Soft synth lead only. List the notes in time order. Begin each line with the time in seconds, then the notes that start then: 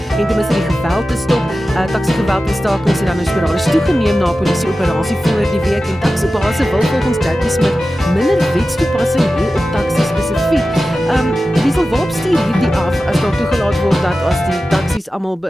0.12 E5
0.50 D5
0.69 C5
0.90 C5
1.28 A4
1.50 G4
3.27 E5
3.67 D5
3.87 C5
6.62 A4
7.21 B4
7.81 C5
8.01 D5
8.20 C5
8.79 C5
9.19 D5
9.57 C5
9.96 D5
10.36 E5
10.95 B4
11.16 A4
12.35 D5
12.73 C5
13.13 D5
13.52 C5
14.12 E5
14.32 F5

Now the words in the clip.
en ten minste die geweld te stop. Uh taxi geweld en stakings het dan nou sporadies toegeneem na 'n polisie operasie vroeër die week en taxi base wil volgens JP Smith minder wetstoepassing hê op taxi spesifiek. Um Liesel Wop stuur hierdie af as daar toegelaat word dat as die taksies almal